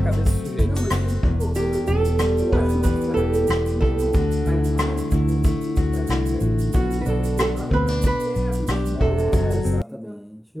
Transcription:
0.00 0.36 G1 medium
0.00 1.31 F#3 medium
0.00 0.24 A3 soft
0.00 0.90 C4 medium
0.00 0.58 F#4 medium
0.12 cross-stick soft
0.12 shaker soft
0.26 1.30 A3 medium
0.26 kick medium
0.26 shaker medium
0.45 shaker soft
0.59 0.85 F#1 medium
0.59 0.76 E4 medium
0.59 kick medium
0.59 shaker soft
0.75 1.31 F#4 medium
0.75 shaker soft
0.77 shaker medium
0.90 1.18 F#1 medium
0.90 1.31 C4 medium
0.90 cross-stick loud
0.90 shaker medium
1.08 shaker soft
1.08 shaker medium
1.23 1.76 E1 medium
1.23 1.54 E2 medium
1.23 kick loud
1.41 shaker soft
1.55 4.15 E2 medium
1.55 1.87 G4 medium
1.55 3.16 G4 medium
1.55 shaker medium
1.73 shaker soft
1.73 shaker medium
1.87 2.41 E1 loud
1.87 2.52 B3 medium
1.87 2.52 A4 medium
1.87 shaker soft
2.05 shaker medium
2.05 shaker soft
2.19 4.22 G3 medium
2.19 cross-stick loud
2.19 shaker medium
2.38 shaker soft
2.53 2.94 E1 medium
2.53 3.49 B3 medium
2.53 2.82 B4 medium
2.53 kick medium
2.69 shaker soft
2.71 shaker soft
2.83 3.13 B4 medium
2.83 kick medium
2.83 shaker medium
2.85 4.13 E3 medium
2.85 shaker medium
3.01 shaker soft
3.04 shaker soft
3.14 3.43 E1 medium
3.14 3.80 G4 medium
3.14 3.48 A4 medium
3.14 shaker soft
3.33 shaker soft
3.47 3.82 E1 medium
3.47 3.80 G4 medium
3.47 shaker medium
3.50 4.22 B3 medium
3.50 cross-stick loud
3.50 shaker medium
3.66 shaker soft
3.68 shaker medium
3.81 4.09 C2 medium
3.81 4.14 G4 medium
3.81 5.07 A4 medium
3.81 kick medium
3.99 shaker soft
4.00 shaker soft
4.13 7.64 D3 medium
4.13 5.77 F#4 medium
4.13 kick loud
4.13 shaker medium
4.15 4.41 D2 loud
4.15 shaker medium
4.31 shaker soft
4.31 shaker medium
4.46 5.00 D2 medium
4.46 5.12 E4 soft
4.46 shaker soft
4.64 shaker soft
4.64 shaker medium
4.78 5.44 A3 medium
4.78 cross-stick loud
4.78 shaker medium
4.98 shaker soft
5.11 5.53 D2 medium
5.11 6.07 E4 medium
5.11 kick medium
5.11 shaker medium
5.28 shaker soft
5.31 shaker soft
5.43 6.81 A3 medium
5.43 kick medium
5.43 shaker medium
5.61 shaker soft
5.64 shaker soft
5.76 6.04 D2 medium
5.76 6.41 F#4 medium
5.76 kick medium
5.76 shaker soft
5.93 shaker soft
5.95 shaker soft
6.07 6.36 C2 medium
6.07 6.81 E4 medium
6.07 shaker medium
6.10 cross-stick loud
6.10 shaker medium
6.26 shaker soft
6.28 shaker medium
6.40 6.68 A1 medium
6.40 6.74 F#4 medium
6.40 shaker soft
6.59 shaker soft
6.61 shaker soft
6.73 7.01 B1 medium
6.73 9.32 B2 medium
6.73 9.00 F#4 medium
6.73 kick loud
6.73 shaker medium
6.75 7.01 F#4 medium
6.75 shaker medium
6.91 shaker soft
6.93 shaker medium
7.01 7.07 B4 medium
7.06 7.59 B1 medium
7.06 7.70 D4 medium
7.06 7.39 A4 medium
7.06 shaker soft
7.24 shaker soft
7.24 shaker medium
7.38 9.40 B3 medium
7.38 cross-stick loud
7.38 shaker medium
7.40 7.49 A4 medium
7.40 shaker medium
7.57 shaker soft
7.71 8.12 D2 medium
7.71 7.89 C4 medium
7.71 8.05 B4 medium
7.71 kick medium
7.87 8.67 D4 soft
7.87 cross-stick soft
7.87 shaker soft
7.90 shaker soft
8.02 kick medium
8.02 shaker medium
8.04 8.70 B4 medium
8.04 shaker medium
8.20 shaker soft
8.23 shaker soft
8.35 8.62 B1 medium
8.35 shaker soft
8.37 shaker soft
8.53 shaker soft
8.54 shaker soft
8.67 8.94 B1 medium
8.67 9.40 D4 medium
8.67 9.01 G4 medium
8.67 cross-stick loud
8.67 shaker medium
8.86 shaker soft
8.87 shaker soft
9.00 9.27 E1 medium
9.00 9.33 F#4 medium
9.00 9.82 A4 medium
9.00 kick medium
9.18 shaker soft
9.33 9.59 F#1 loud
9.33 9.82 F#3 medium
9.33 9.82 F#4 medium
9.33 kick loud
9.33 shaker medium
9.51 shaker soft
9.51 shaker medium
9.65 9.82 F#1 loud
9.65 9.82 C4 medium
9.65 shaker soft

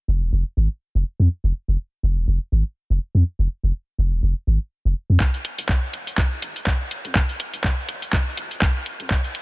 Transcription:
0.08 0.23 F1 loud
0.22 0.30 D#1 medium
0.33 0.44 F1 loud
0.57 0.68 G#1 medium
0.95 1.04 F1 medium
1.20 1.28 F2 medium
1.44 1.52 F1 loud
1.68 1.77 F1 medium
2.03 2.19 F1 loud
2.17 2.26 D#1 medium
2.28 2.39 F1 loud
2.52 2.63 G#1 medium
2.90 2.99 F1 medium
3.15 3.23 F2 medium
3.39 3.48 F1 loud
3.63 3.72 F1 medium
3.98 4.14 F1 loud
4.12 4.21 D#1 medium
4.23 4.34 F1 loud
4.47 4.58 G#1 medium
4.85 4.94 F1 medium
5.10 5.18 F2 medium
5.20 kick loud
5.20 clap soft
5.20 closed hi-hat medium
5.34 5.43 F1 loud
5.34 closed hi-hat soft
5.45 closed hi-hat medium
5.58 5.67 F1 medium
5.58 closed hi-hat soft
5.69 kick loud
5.69 clap soft
5.69 closed hi-hat medium
5.93 6.09 F1 loud
5.93 closed hi-hat medium
6.07 6.16 D#1 medium
6.07 closed hi-hat soft
6.18 kick loud
6.18 clap soft
6.18 closed hi-hat medium
6.42 6.53 G#1 medium
6.42 closed hi-hat medium
6.56 closed hi-hat soft
6.67 kick loud
6.67 clap soft
6.67 closed hi-hat medium
6.80 6.89 F1 medium
6.91 closed hi-hat medium
7.05 7.13 F2 medium
7.05 closed hi-hat soft
7.15 kick loud
7.15 clap medium
7.15 closed hi-hat medium
7.29 7.38 F1 loud
7.29 closed hi-hat soft
7.40 closed hi-hat medium
7.54 7.62 F1 medium
7.54 closed hi-hat soft
7.64 kick loud
7.64 clap medium
7.64 closed hi-hat medium
7.89 8.04 F1 loud
7.89 closed hi-hat medium
8.02 8.11 D#1 medium
8.02 closed hi-hat soft
8.13 kick loud
8.13 clap medium
8.13 closed hi-hat medium
8.37 8.48 G#1 medium
8.37 closed hi-hat loud
8.51 closed hi-hat soft
8.62 kick loud
8.62 clap medium
8.62 closed hi-hat medium
8.76 8.84 F1 medium
8.86 closed hi-hat medium
9.00 9.08 F2 medium
9.00 closed hi-hat soft
9.11 kick loud
9.11 clap medium
9.11 closed hi-hat medium
9.24 9.33 F1 loud
9.24 closed hi-hat soft
9.35 closed hi-hat loud

